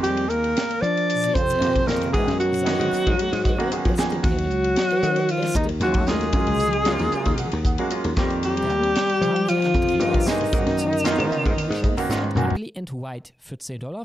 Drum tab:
RD |xx-xxx-xxx-xxx-x|xx-xxx-xxx-xxx-x|xx-xxx-xxx-xxx-x|xx-xxx-xxx-xxx-x|
HH |p-p-p-p-p-p-p-p-|p-p-p-p-p-p-p-p-|p-p-p-p-p-p-p-p-|p-p-p-p-p-p-p-p-|
SD |----o---------o-|-o--o----o----o-|----o----o----oo|----o---------o-|
T1 |----------------|----------------|----------------|----------------|
T2 |----------------|----------------|----------------|----------------|
FT |----------------|----------------|----------------|----------------|
BD |----------o--o--|o------o--o--o--|o---------o--o--|o------o--o---o-|

RD |xx-xxx-xxx-xxx-x|xx-xxx-xxx-x----|
HH |p-p-p-p-p-p-p-p-|p-p-p-p-p-p-p-p-|
SD |----o----o----oo|-o--o----o--o---|
T1 |----------------|-------------o--|
T2 |----------------|--------------o-|
FT |----------------|---------------o|
BD |----------o--o--|o------o--o-----|